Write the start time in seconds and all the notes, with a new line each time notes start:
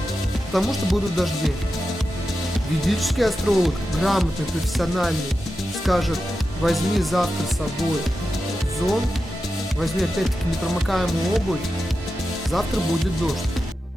Already playing: D4 C5 E5
0.08 G2 G3, open hi-hat, shaker
0.23 A#3, kick, shaker
0.35 G1 D3, kick, snare, ride, high conga, shaker
0.51 F3
0.62 G2 G3, open hi-hat, shaker
0.78 G3, shaker
0.90 F1 E3, kick, ride, shaker
1.06 F3, high bongo, high conga, low conga, shaker
1.18 F2 A3, open hi-hat, shaker
1.32 F3 A3 C4 E4 A4, high bongo, shaker
1.44 F1 E3, kick, snare, ride, shaker
1.60 F3, kick, low conga, shaker
1.73 F2 A3, open hi-hat, shaker
1.89 C4, high bongo, high conga, shaker
2.00 F1 E3, kick, ride, shaker
2.15 F3 A3 C4 E4 A4
2.27 F2 F3 A3 C4 E4 A4, open hi-hat, shaker
2.43 C4, snare, shaker
2.55 F1 E3, kick, snare, ride, high conga, shaker
2.71 F3
2.82 F2 F3 A3 C4 E4 A4, open hi-hat, low conga, shaker
2.98 A3, shaker
3.10 F1 E3, kick, ride, shaker
3.26 F3, high bongo, high conga, low conga, shaker
3.38 F2 A3, open hi-hat, shaker
3.52 F3 A3 C4 E4 C5, muted fingered electric bass stroke, high bongo, shaker
3.65 F1 E3, kick, snare, ride, shaker
3.81 F3, low conga, shaker
3.93 F2 A3, open hi-hat, shaker
4.08 C4, high conga, shaker
4.21 F1 E3, kick, ride, shaker
4.36 F3 A3 C4 E4 A4, shaker
4.48 F2 E4, open hi-hat, shaker
4.63 A3, kick, shaker
4.75 F1 E3, kick, snare, ride, high conga, shaker
4.91 E4, shaker
5.03 F2 F3, open hi-hat, shaker
5.19 C4, shaker
5.31 G1 D3 D4 E5, kick, ride, shaker
5.46 F3, high bongo, high conga, low conga, shaker
5.58 G2 G3, open hi-hat, shaker
5.72 G3 A#3 D4 F4 G4 A#4, high bongo, shaker
5.85 G1 D3 G4, kick, snare, ride, shaker
6.01 F3, kick, low conga, shaker
6.13 G2 G3 G4, open hi-hat, shaker
6.28 A#3, high bongo, high conga, shaker
6.40 G1 D3, kick, ride, shaker
6.56 F3 G3 A#3 D4 F4 A#4
6.68 G2 G3 A#3 D4 F4 A#4, open hi-hat, shaker
6.83 A#3 F4, snare, shaker
6.96 G1 D3, kick, snare, ride, high conga, shaker
7.12 F3
7.22 G2 G3 A#3 D4 F4 A#4, open hi-hat, low conga, shaker
7.39 A#3, shaker
7.51 G1 D3, kick, ride, shaker
7.66 F3, high bongo, high conga, low conga, shaker
7.78 G2 G3 G4, open hi-hat, shaker
7.93 G3 A#3 D4 F4 G4 C5, muted fingered electric bass stroke, high bongo, shaker
8.06 G1 D3, kick, snare, ride, shaker
8.21 F3, low conga, shaker
8.34 G2 G3, open hi-hat, shaker
8.48 A#3 A4, high conga, shaker
8.60 G1 D3, kick, ride, shaker
8.76 F3 G3 A#3 D4 F4 A#4
8.88 G2 G3, open hi-hat, shaker
9.04 A#3, kick, shaker
9.15 G1 D3, kick, snare, ride, high conga, shaker
9.31 F3
9.43 G2 G3, open hi-hat, shaker
9.59 A#3, shaker
9.71 F1 E3, kick, ride, shaker
9.86 F3, high bongo, high conga, low conga, shaker
9.87 shaker
9.97 F2 A3, shaker
9.99 open hi-hat, shaker
10.13 F3 A3 C4 E4 A4, high bongo, shaker
10.25 F1 E3, kick, snare, ride, shaker
10.41 F3, kick, low conga, shaker
10.53 F2 A3, open hi-hat, shaker
10.69 C4, high bongo, high conga, shaker
10.81 F1 E3, kick, ride, shaker
10.96 F3 A3 C4 E4 A4
11.08 F2 F3 A3 C4 E4 A4, open hi-hat, shaker
11.23 C4, snare, shaker
11.36 F1 E3, kick, snare, ride, high conga, shaker
11.52 F3
11.63 F2 F3 A3 C4 E4 A4, open hi-hat, low conga, shaker
11.79 C4, shaker
11.91 F1 E3, kick, ride, shaker
12.06 F3, high bongo, high conga, low conga, shaker
12.19 F2 A3, open hi-hat, shaker
12.33 F3 A3 C4 E4 C5, muted fingered electric bass stroke, high bongo, shaker
12.46 F1 E3, kick, snare, ride, shaker
12.61 F3, low conga, shaker
12.74 F2 A3, open hi-hat, shaker
12.89 C4, high bongo, high conga, shaker
13.01 F1 E3, kick, ride, shaker
13.16 F3 A3 C4 E4 A4, shaker
13.28 F2 C4, open hi-hat, shaker
13.44 F3 A3 C4 E4 A4, kick, shaker
13.56 F1 C4, kick, snare, ride, high conga, shaker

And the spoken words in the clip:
потому что будут дожди. Ведический астролог, грамотный, профессиональный, скажет, возьми завтра с собой зонт, возьми опять-таки непромокаемую обувь, завтра будет дождь.